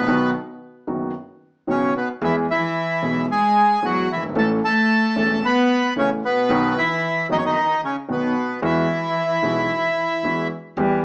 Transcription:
Already playing: B2 B3 B4
0.01 A#1
0.07 B1 B2 D#3 F#3 B3 F#4
0.87 F#1 F#2 D#3 F#3 B3 F#4
1.67 B1 B2 C#3 D#3 F#3 B3 C#4 F#4 C#5
1.96 B2 B3 B4
2.22 E2 E3 G#3 B3 E4 G#4 E5
2.50 E3 E4 E5
3.02 B1 B2 E3 G#3 B3 G#4
3.31 G#3 G#4 G#5
3.82 E2 E3 F#3 G#3 B3 F#4 G#4 F#5
4.12 E3 E4 E5
4.16 F#1
4.23 G1
4.29 G#1
4.35 A1 A2 E3 A3 C#4 A4 A5
4.64 A3 A4 A5
5.16 E1 E2 E3 A3 C#4 A4
5.45 B3 B4 B5
5.96 A1 A2 C#3 E3 A3 C#4 A4 C#5
6.25 B2 B3 B4
6.49 B1 B2 D#3 F#3 B3 F#4
6.78 E3 E4 E5
7.29 F#1 F#2 D#3 F#3 B3 D#4 F#4 D#5
7.37 C#3 C#5
7.45 D#3 D#4 D#5
7.84 C#3 C#4 C#5
8.08 B1 B2 D#3 F#3 B3 F#4 B4
8.62 E2 E3 G#3 B3 E4 F#4 E5
9.42 B1 B2 E3 G#3 B3 F#4
10.23 E2 E3 G#3 B3 F#4
10.77 E2 E3 G3 B3 G4

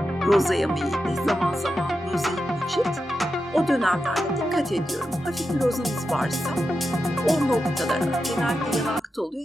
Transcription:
Already playing: F2 C3 F3 D#4 G4
0.09 C4
0.21 C#5
0.33 F4, clap, mid tom
0.45 F4
0.69 F4, mid tom
0.81 F4
0.93 C5, clap
1.05 F4, mid tom
1.17 C5
1.29 F4, clap
1.41 F4, mid tom
1.53 C4
1.65 C#5
1.77 F4, mid tom
1.89 F4
2.13 F4, mid tom
2.25 F4, clap
2.37 C5
2.49 F4, mid tom
2.61 C5
2.73 F4
2.85 F4, clap, mid tom
2.97 C4
3.09 C#5
3.21 F4, clap, mid tom
3.33 F4
3.57 F4, mid tom
3.69 F4, swell
3.81 C5
3.93 C4, mid tom
4.05 C#5
4.17 G4, clap
4.29 G4, mid tom
4.41 D#4
4.53 F4
4.65 F2 C3 F3 C4 F4 G#4, mid tom, riser, shaker
4.77 F4, mid tom
4.89 C4, open hi-hat, shaker
5.01 C5, shaker
5.12 F4, mid tom, shaker
5.25 F4, shaker
5.37 open hi-hat, shaker
5.49 F4, mid tom, shaker
5.61 F4, mid tom, shaker
5.73 C5, shaker
5.85 F4, open hi-hat, mid tom, shaker
5.97 C5, shaker
6.09 F4, mid tom, shaker
6.21 F4, mid tom, shaker
6.33 C4, open hi-hat, shaker
6.44 C5, shaker
6.57 F4, mid tom, shaker
6.69 F4
6.81 open hi-hat, shaker
6.93 F4, mid tom, shaker
7.04 F4, mid tom, shaker
7.17 C5, shaker
7.28 F4, open hi-hat, mid tom, shaker
7.40 C5, shaker
7.52 F4, mid tom, shaker
7.65 F4, mid tom, shaker
7.77 C4, open hi-hat, shaker
7.89 C5, shaker
8.01 F4, mid tom, shaker
8.13 F4, shaker
8.24 open hi-hat, shaker
8.37 F4, mid tom, shaker
8.49 F4, mid tom, shaker
8.61 C5
8.72 F4, open hi-hat, mid tom, shaker
8.85 C5, shaker

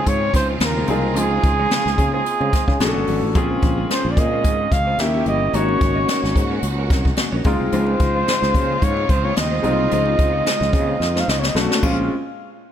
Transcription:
Already playing: C#3 C4 D#4 F4 G#4
0.06 G#2 G#3 D#4 F4 C5 C#5, kick, closed hi-hat
0.22 muted clean electric guitar stroke
0.34 C#2 C5, muted clean electric guitar stroke, kick, snare, closed hi-hat
0.50 G#3 D#4 F4 C5
0.60 D#2 A#4, snare, closed hi-hat, muted conga, high conga
0.75 G#3 D#4 F4 C5, muted conga
0.87 C2 G#3 C4 D#4 F4 G#4 A#4 C5, closed hi-hat, high conga, low conga
1.05 muted clean electric guitar stroke
1.15 C#2 G#3 D#4 F4 G#4 C5, closed hi-hat, low conga
1.31 muted clean electric guitar stroke, muted conga
1.43 C#2, muted clean electric guitar stroke, kick, closed hi-hat
1.59 G#3 D#4 F4 C#5
1.71 G#3 D#4 F4 C5, snare, closed hi-hat
1.85 C#2, muted clean electric guitar stroke, snare, muted conga
1.98 C#3, muted clean electric guitar stroke, kick, closed hi-hat, high conga
2.13 G#3 D#4 F4 G#4 C5
2.26 muted clean electric guitar stroke, closed hi-hat
2.40 C#3 G#3 D#4 F4 C5, muted conga
2.52 G#3 D#4 F4 C5, kick, snare, closed hi-hat
2.67 C#3, muted clean electric guitar stroke, kick
2.79 B1 D3 A3 B3 C#4 D4 F#4 G#4, muted clean electric guitar stroke, snare, closed hi-hat, muted conga, high conga
2.88 A4
2.94 G1 A3 D4 F#4 C#5
3.07 G#1 A3 D4 F#4 C#5, open hi-hat, high conga, low conga
3.22 A1, muted clean electric guitar stroke
3.34 A#1 C#3 G#3 A#3 C4 C#4 F4 G#4 C5, kick, closed hi-hat, muted conga, low conga
3.50 muted clean electric guitar stroke
3.62 A#1, muted clean electric guitar stroke, kick, closed hi-hat
3.77 G#3 C#4 F4 C5
3.89 G#3 C#4 F4 C5, snare, closed hi-hat
4.04 A#1, muted clean electric guitar stroke, muted conga
4.11 D5
4.17 A#2 D#5, muted clean electric guitar stroke, kick, closed hi-hat, high conga
4.31 G#3 C#4 F4 C5
4.44 G#2 G#3 C#4 F4 C5, kick, closed hi-hat, muted conga
4.59 muted clean electric guitar stroke
4.72 C#2 F5, muted clean electric guitar stroke, kick, snare, closed hi-hat
4.87 G#3 C#4 F4 C5
4.98 D#2 D#3 A#3 C#4 E4 G4 E5, snare, closed hi-hat, high conga
5.14 A#3 E4 G4 C#5, muted conga
5.26 G1 A#3 E4 G4 C#5 D#5, closed hi-hat, high conga, low conga
5.41 muted clean electric guitar stroke
5.53 G#1 G#3 A#3 C#4 D#4 F#4 A#4 C#5, closed hi-hat, muted conga, low conga
5.68 muted clean electric guitar stroke, muted conga
5.81 G#1, kick, closed hi-hat
5.95 C#4 F#4 A#4 D#5
6.08 C#4 F#4 A#4 C#5, snare, closed hi-hat, muted conga
6.23 G#1, muted clean electric guitar stroke, snare
6.36 G#2, muted clean electric guitar stroke, kick, closed hi-hat, high conga
6.51 C#4 F#4 A#4 C#5
6.63 C#2, muted clean electric guitar stroke, closed hi-hat
6.78 C#4 F#4 A#4 C#5
6.90 C2 C#4 F#4 A#4 C#5, kick, snare, closed hi-hat
7.05 muted clean electric guitar stroke, kick
7.17 muted clean electric guitar stroke, snare, closed hi-hat, muted conga, high conga
7.32 A#1 C#4 F#4 A#4 C#5
7.44 C#2 C#3 G#3 C4 D#4 F4 C5, kick, closed hi-hat, high conga, low conga
7.60 C2, muted clean electric guitar stroke
7.72 C#2 G#3 D#4 F4 C5, closed hi-hat, muted conga, low conga
7.87 muted clean electric guitar stroke, muted conga
8.00 C#2, muted clean electric guitar stroke, kick, closed hi-hat
8.15 G#3 D#4 F4 C5
8.28 G#3 D#4 F4 C5, snare, closed hi-hat, muted conga
8.42 C#2, muted clean electric guitar stroke, snare
8.54 C#3, kick, closed hi-hat, high conga
8.68 G#3 D#4 F4 C5
8.82 G#2 G#3 D#4 F4 C5 C#5, kick, closed hi-hat
8.96 muted clean electric guitar stroke, muted conga
9.09 C#2 C5, muted clean electric guitar stroke, kick, closed hi-hat
9.24 G#3 D#4 F4 C5 C#5
9.36 D#2 D#5, muted clean electric guitar stroke, snare, closed hi-hat, muted conga, high conga
9.51 G#3 D#4 F4 C5
9.62 C2 G#3 C4 D#4 F4 C5, closed hi-hat, high conga, low conga
9.91 C#2 G#3 D#4 F4 C5, closed hi-hat, muted conga, low conga
10.06 muted clean electric guitar stroke, muted conga
10.18 C#2, muted clean electric guitar stroke, kick, closed hi-hat
10.33 G#3 D#4 F4 C#5
10.45 G#3 D#4 F4 C5, snare, closed hi-hat, muted conga
10.60 C#2, muted clean electric guitar stroke, snare, low conga
10.73 C#3, kick, closed hi-hat, high conga
10.87 G#3 D#4 F4 C5
11.00 F2, muted clean electric guitar stroke, snare
11.16 G#3 D#4 F4 C5, snare
11.20 F5
11.28 C#2 G#3 D#4 F4 C5 D#5, snare
11.39 C#5, snare
11.44 D#5, muted clean electric guitar stroke
11.55 B1 D3 A3 B3 C#4 D4 F#4, snare, muted conga, high conga
11.71 A3 D4 F#4 C#5, snare
11.80 A#1 A#2 G#3 C4 C#4 F4 C5 F5, kick, crash, high conga

